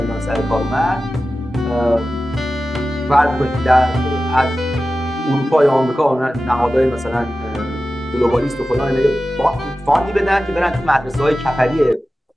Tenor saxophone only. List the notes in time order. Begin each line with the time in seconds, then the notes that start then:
Already playing: D4
0.37 G4
1.57 F#4
1.96 E4
2.37 D4
3.10 D4
3.17 C4
3.57 E4
3.97 G4
4.37 A4
4.57 B4
4.78 G4
5.50 G4
5.57 E4
6.38 F4
7.18 G4
7.58 A4
8.30 D5
8.39 C5
8.79 B4
9.59 G4
9.90 E4
9.98 F4
11.18 E4
11.90 G#4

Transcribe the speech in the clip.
ایران سر کار اومد فرض بکنید که در از اروپا یا آمریکا نهادهای مثلا گلوبالیست و فلان فاندی بدن که برن تو مدرسه های کپری